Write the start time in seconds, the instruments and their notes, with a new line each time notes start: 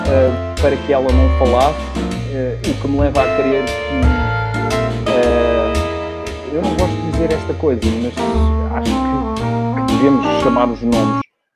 0.05 upright bass F2, saxophone section C4 F4 A4 E5, kick, ride
0.57 upright bass E2, saxophone section A3 E4 F4 C5, kick, hi-hat pedal, ride
1.09 upright bass D2, saxophone section C4 F#4 A#4 D5, kick, ride
1.44 snare
1.60 upright bass C2, kick, hi-hat pedal, ride
1.78 snare
1.95 grand piano F#3 A#3 C4 D4 F4, snare, ride
2.11 upright bass A#1, kick, ride
2.64 upright bass G#1, kick, snare, hi-hat pedal, ride
2.99 kick
3.15 upright bass G1, saxophone section C4 F4 A4 E5, kick, ride
3.52 saxophone section A#3 F4 A4 D5
3.67 upright bass D2, kick, hi-hat pedal, ride
4.02 saxophone section D4 A4 A#4 F5, kick, crash
4.20 upright bass A1
4.54 grand piano G3 A#3 D4 F4 A4, ride
4.70 upright bass A#1, saxophone section C4 F4 A4 E5, kick, hi-hat pedal, ride
4.89 snare
5.06 saxophone section A#3 E4 G#4 D#5, snare, ride
5.23 upright bass C2, kick, ride
5.75 upright bass E2, kick, hi-hat pedal, ride
6.26 upright bass D#2, kick, ride
6.61 grand piano E3 A#3 C4 D#4 G#4, snare
6.78 upright bass G#2, kick, hi-hat pedal, ride
7.12 grand piano F3 A3 C4 E4 A4, kick, ride
7.29 upright bass F2, trombone section G3 E4 F4 A4, kick, ride
7.82 upright bass E2, kick, snare, hi-hat pedal, ride
8.00 snare
8.16 grand piano F3 A3 C4 E4 G4, trombone A#3, snare, ride
8.34 upright bass D2, trombone A3, kick
8.71 trombone A#3
8.85 upright bass C2, trombone C4, kick, snare, hi-hat pedal, ride
9.22 trombone A3
9.36 upright bass A#1, trombone section G3 C#4 D#4 A#4, trombone A#3, kick, ride
9.73 trombone C4
9.88 upright bass A1, trombone C#4, kick, snare, hi-hat pedal, ride
10.23 grand piano F3 A#3 C#4 D#4 G4, trombone D4
10.40 upright bass G1, trombone C#4, kick, ride
10.92 upright bass A#1, trombone C#4, kick, snare, hi-hat pedal, ride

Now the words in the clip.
para que ela não falasse uh, o que me leva a crer que uh, eu não gosto de dizer esta coisa, mas acho que, que devemos chamar os nomes.